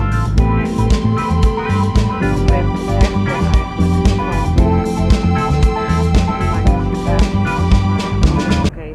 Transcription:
Already playing: F3 A3 C4 D4 E4
0.00 C4 F4 A4, muted conga, high conga
0.11 A1 C4 F4 A4, open hi-hat, low conga
0.25 G#1, closed hi-hat, low conga
0.36 A1 E3 A3 B3 C4 G4 A4 G5 B5 C6, kick, closed hi-hat
0.40 B4
0.52 muted conga
0.63 muted clean electric guitar stroke, open hi-hat, high conga
0.78 A1 C4 G4 B4, closed hi-hat
0.90 muted clean electric guitar stroke, kick, snare, closed hi-hat
1.04 A2, muted clean electric guitar stroke
1.17 C4 G4 B4, open hi-hat, low conga
1.30 E2, muted clean electric guitar stroke, closed hi-hat, high conga
1.43 muted clean electric guitar stroke, kick, closed hi-hat, muted conga
1.57 C4 G4 B4, muted conga
1.69 G2 C4 G4 B4, open hi-hat, high conga
1.83 muted clean electric guitar stroke, closed hi-hat
1.95 A2, muted clean electric guitar stroke, kick, snare, closed hi-hat, muted conga, high conga
2.09 C4 G4 B4, high conga
2.20 G1 F3 G3 B3 D4 F4 G4 B4 G5 D6, open hi-hat, low conga
2.35 F#1, muted clean electric guitar stroke, closed hi-hat, low conga
2.48 G1 D4 F4 B4, kick, closed hi-hat
2.62 muted clean electric guitar stroke, muted conga
2.74 muted clean electric guitar stroke, open hi-hat, high conga
2.88 G1 D4 F4 D5, closed hi-hat
3.01 kick, snare, closed hi-hat
3.14 G2, muted clean electric guitar stroke, muted conga
3.26 D4 F4 B4, open hi-hat, low conga
3.40 E2, muted clean electric guitar stroke, snare, closed hi-hat, high conga
3.52 muted clean electric guitar stroke, kick, closed hi-hat
3.66 muted clean electric guitar stroke
3.78 F2 F3 G3 B3 D4 G4, open hi-hat, high conga
3.93 muted clean electric guitar stroke, closed hi-hat
4.05 G2, muted clean electric guitar stroke, kick, snare, closed hi-hat, muted conga, high conga
4.19 D4 F4 B4, high conga
4.30 G1 D4 F4 B4, open hi-hat, low conga
4.45 E1, muted clean electric guitar stroke, closed hi-hat, low conga
4.56 F1 F3 A3 C4 E4 G#4 A4 C6 E6, kick, closed hi-hat, muted conga
4.65 A4
4.72 muted conga
4.83 muted clean electric guitar stroke, open hi-hat, high conga
4.97 F1 C4 E4 A4, closed hi-hat
5.10 kick, snare, closed hi-hat, muted conga
5.23 F2, muted clean electric guitar stroke, muted conga
5.35 C4 E4 A4, open hi-hat, low conga
5.49 D2, muted clean electric guitar stroke, snare, closed hi-hat, high conga
5.61 muted clean electric guitar stroke, kick, closed hi-hat, muted conga
5.76 C4 E4 A4, muted conga
5.88 E2 C4 E4 A4, open hi-hat, high conga
6.02 muted clean electric guitar stroke, closed hi-hat
6.14 F2, muted clean electric guitar stroke, kick, snare, closed hi-hat, muted conga, high conga
6.28 C4 E4 A4, muted conga, high conga
6.40 F1 C4 E4 A4, open hi-hat, low conga
6.54 F#1, muted clean electric guitar stroke, closed hi-hat, low conga
6.64 G1 F3 G3 B3 D4 F4 G4 B4 B5 D6, kick, closed hi-hat, muted conga
6.81 muted clean electric guitar stroke, muted conga
6.92 muted clean electric guitar stroke, open hi-hat, high conga
7.06 G1 D4 F4 D5, closed hi-hat
7.19 muted fingered electric bass stroke, kick, snare, closed hi-hat, muted conga
7.32 G2, muted clean electric guitar stroke
7.45 D4 F4 B4, open hi-hat, low conga
7.58 F2, muted clean electric guitar stroke, closed hi-hat, high conga
7.71 G2, muted clean electric guitar stroke, kick, snare, muted conga
7.84 G2, muted clean electric guitar stroke
7.96 snare, high conga
8.10 G1, muted clean electric guitar stroke
8.21 D2 F3 G3 B3 D4 E4, muted clean electric guitar stroke, kick, snare, muted conga, high conga
8.36 D4 F4 B4, snare, muted conga, high conga
8.48 D#1 D4 F4 B4, snare, low conga
8.62 E1, muted clean electric guitar stroke, snare, low conga

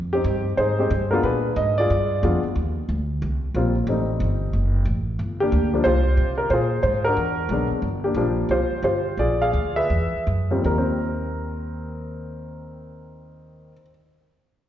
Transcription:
Already playing: F2
0.13 C4 D#4 G4
0.24 G2
0.57 G#2 D#4 G#4 C5
0.79 G#3 C4 D#4 G4
0.90 G2
1.11 G#3 B3 D4 F4 A#4
1.23 A#2 D4 G#4 B4
1.56 G#2 D#5
1.78 F4 G#4 D5
1.90 G2
2.23 F2 G#3 B3 D4 F4
2.44 muted upright bass stroke
2.55 D#2
2.89 D2
3.22 C2
3.54 A#1 G3 A#3 C4 F4
3.87 A1 G3 A3 C4 D#4
4.20 G1
4.53 F#1
4.85 A1
5.19 G1
5.40 A#3 D4 G4
5.52 D2
5.74 F3 G3 A#3 D4
5.84 C2 F4 G4 C5
6.17 C3
6.38 A#4
6.50 A#2 F4 G#4 C5
6.83 G#2 C5
7.04 D4 F#4 A#4
7.17 E2
7.49 B1 F#3 G#3 B3 D4
7.70 muted upright bass stroke
7.82 G1
8.04 A#3 D4 G4
8.14 A#1 F3 G3 A#3 D4
8.49 C2 F4 G4 C5
8.71 muted upright bass stroke
8.83 G1 F4 G4 C5
9.17 A#1 F4 G#4 D5
9.42 G#4 D5 F5
9.53 D2
9.76 G#4 B4 E5
9.90 E2
10.13 muted upright bass stroke
10.27 F#2
10.50 D#2 F3 G3 A#3 C4
10.61 D#2 D#3
10.66 A#4
10.70 G3
10.78 C4

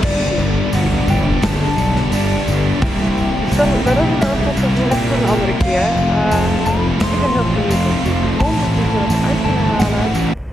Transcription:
0.03 G1 G2 D3 G3 B3 D4 G4 D5, kick, crash
0.37 G1, tambourine
0.72 G1 D3 G3 B3 D4 F#5, open hi-hat, tambourine
1.07 G1 G2 D3 G3 B3 D4 G4 G5, tambourine
1.41 G1 G2 D3 G3 B3 D4 A5, snare, open hi-hat, tambourine
1.75 B1 G3 B3 D4, tambourine
1.96 snare
2.10 G1 G2 D3 G3 B3 D4, open hi-hat, tambourine
2.15 G4
2.48 G1, tambourine
2.81 C2 C3 G3 A#3 C4 E4 G5, kick, open hi-hat
3.18 tambourine
3.50 C2 C3 G3 A#3 E4, open hi-hat, tambourine
3.86 A#1 C3 G3 C4 E4 G5, tambourine
4.20 C2 C3 G3 A#3 E4 E5, snare, open hi-hat, tambourine
4.55 C2 G3 A#3 E4, tambourine
4.75 snare
4.89 A#2 C3 G3 A#3 C4 E4 G5, open hi-hat, tambourine
5.27 tambourine
5.60 F1 F3 A3 C4 F4 F5, kick, crash
5.96 F1, tambourine
6.29 F1 F3 A3 C4 F4 A5, open hi-hat, tambourine
6.65 F1 F3 A3 C4 F4 B5, tambourine
7.00 F1 F3 A3 C4 F4 C6, snare, open hi-hat, tambourine
7.35 A1 A3 C4 F4
7.69 F1 F3 A3 C4 F4, open hi-hat, tambourine
8.05 F1, tambourine
8.39 A1 A2 E3 A3 C4 E4 A5, kick, open hi-hat, tambourine
9.10 A1 E3 A3 C4 E4, open hi-hat, tambourine
9.44 G1 A2 E3 A3 C4 E4 A5
9.79 A1 A2 E3 A3 C4 E4 F#5, snare, open hi-hat, tambourine
10.15 A1 A3 C4 E4, tambourine

